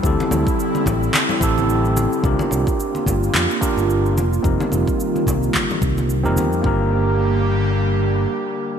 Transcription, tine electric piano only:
X:1
M:4/4
L:1/16
Q:"Swing 16ths" 1/4=109
K:Gm
V:1 name="Tine electric piano"
[C=EGA]8- [CEGA]2 [CEGA]6 | [DFGB]8- [DFGB]2 [DFGB]4 z2 | [CEGB]8- [CEGB]2 z3 [CEGB]3 | [B,DGB]16 |]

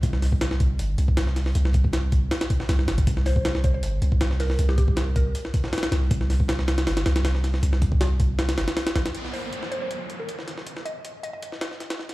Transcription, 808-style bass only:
X:1
M:4/4
L:1/16
Q:1/4=158
K:Cm
V:1 name="808-style bass" clef=bass
C,,8 G,,,2 C,,6 | C,,8 z4 C,,2 G,,, G,,, | C,,8 G,,,2 C,,6 | C,,8 z6 C,,2 |
C,,8 G,,,2 C,,6 | C,,8- C,,2 G,,, z3 B,,, z | z16 | z16 |]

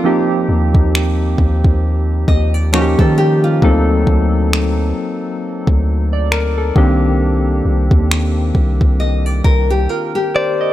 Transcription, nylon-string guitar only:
X:1
M:4/4
L:1/16
Q:"Swing 16ths" 1/4=67
K:Cdor
V:1 name="Nylon-string guitar"
F z8 z e d _d A G F- | F z12 z3 | z8 e d B G F G3 |]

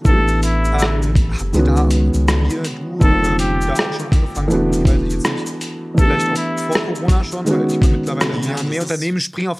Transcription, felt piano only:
X:1
M:4/4
L:1/8
Q:"Swing 16ths" 1/4=81
K:Aphr
V:1 name="Felt piano"
[E,A,=B,DG]4 [^D,^G,B,^C^F]4 | [_E,G,B,C_EF]4 [=E,A,=B,D^F]4 | [E,A,=B,DG]4 [^D,^G,B,^C^F]4 |]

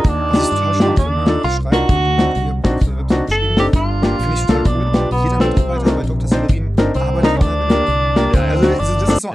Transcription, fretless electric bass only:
X:1
M:4/4
L:1/8
Q:"Swing" 1/4=130
K:Dphr
V:1 name="Fretless electric bass" clef=bass
E,,2 G,,2 E,,2 C,,2 | D,,2 C,, B,,, C,,2 ^F,,,2 | G,,,2 B,,, C,, =B,,,2 B,,,2 | C,,2 B,,,2 G,,,2 C,,2 |
D,,2 C,,2 D,,2 ^F,,,2 |]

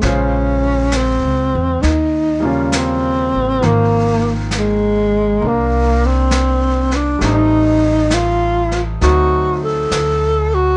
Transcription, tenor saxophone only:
X:1
M:4/4
L:1/8
Q:"Swing" 1/4=67
K:Ablyd
V:1 name="Tenor saxophone"
_D2 C2 E D C2 | B, z A,2 B, C2 D | E2 F z ^F =A2 F |]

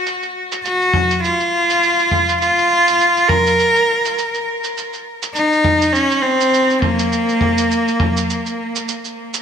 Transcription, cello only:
X:1
M:4/4
L:1/8
Q:"Swing 16ths" 1/4=102
K:Bbm
V:1 name="Cello"
z2 G2 F4 | F3 B4 z | z2 E2 D C2 B,- | B,6 z2 |]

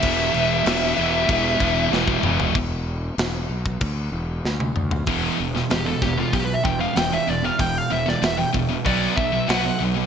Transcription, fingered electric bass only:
X:1
M:4/4
L:1/8
Q:1/4=95
K:Em
V:1 name="Fingered electric bass" clef=bass
E,,, E,,, E,,, E,,, E,,, E,,, E,,, E,,, | E,,,2 E,,, B,,, D,, E,,, D,, D,, | E,,, E,,, E,,, E,,, B,,, E,,, E,,, E,,, | E,,, E,,, E,,, E,,, B,,, B,,, B,,, B,,, |]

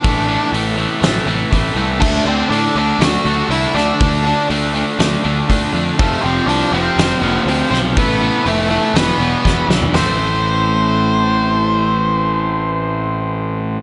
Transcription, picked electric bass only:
X:1
M:4/4
L:1/8
Q:1/4=121
K:Am
V:1 name="Picked electric bass" clef=bass
A,,,2 A,,,2 A,,, A,,, A,,, C,, | D,, D,, A,, D,, D,, D,, C,, D,, | D,,2 D,,2 D,, D,, D,, F,, | F,,, F,,, C,, F,,, F,,, F,,, D,, B,,, |
A,,,2 F,,,2 E,,, E,,, E,,, B,,, | A,,,8- | A,,,8 |]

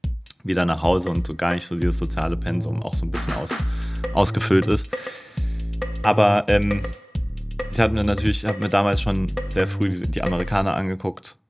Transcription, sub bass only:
X:1
M:4/4
L:1/16
Q:"Swing 16ths" 1/4=135
K:Gdor
V:1 name="Sub bass" clef=bass
z16 | A,,,6 A,,3 z A,,,4 z2 | A,,,6 A,,3 A,, z6 | A,,,6 A,,3 z A,,,4 z2 |
D,,,6 D,,3 D,, z6 | G,,,6 G,,3 z2 D,,,4- D,,, |]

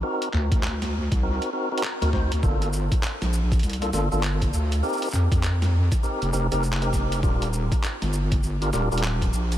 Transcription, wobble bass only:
X:1
M:4/4
L:1/16
Q:"Swing 16ths" 1/4=100
K:Gm
V:1 name="Wobble bass" clef=bass
z2 D,, D,,4 C,,2 z4 D,,2 D,, | G,,,3 z2 B,,,3 C,,2 G,,, G,,,3 D,,2 | z2 F,, F,,4 z2 F,,, F,,, F,,,3 F,,,2 | E,,,3 z2 G,,,3 G,,,2 E,,, E,,,3 B,,,2 |]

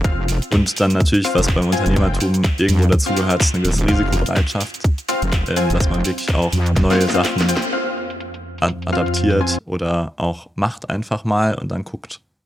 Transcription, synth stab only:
X:1
M:4/4
L:1/16
Q:"Swing 16ths" 1/4=125
K:Fm
V:1 name="Synth stab"
[CFf] z8 z [CFf] z3 [CFa] z | [CFg] z8 [CFf] z6 | [CFf] z8 z [CFf] z3 [CFa] z | [CFg] z8 [CFf] z [CFf]2 z [CFg] z |
[CFf] z8 z [CFf] z3 [CFa] z |]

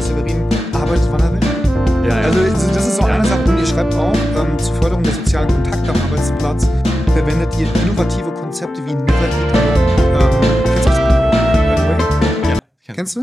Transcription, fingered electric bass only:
X:1
M:4/4
L:1/16
Q:1/4=133
K:Bblyd
V:1 name="Fingered electric bass" clef=bass
B,,,2 A,,,3 z A,,, B,,, A,,,3 B,,,2 z G,,, G,,, | F,,,2 A,,,2 F,,,2 C,,3 z A,,, C,,3 B,,,2 | B,,,2 A,,,2 A,,,2 B,,,2 A,,,3 B,,,2 z G,,, G,,, | F,,,2 A,,,2 F,,,2 C,,2 A,,,3 C,,3 B,,,2 |
B,,,2 A,,,2 A,,,2 B,,,2 z8 | B,,,2 D,,2 B,,,2 F,,2 F,,,3 A,,,3 B,,,2 | C,,2 C,,2 B,,,2 D,,2 E,,3 D,,2 z E,, B,,, |]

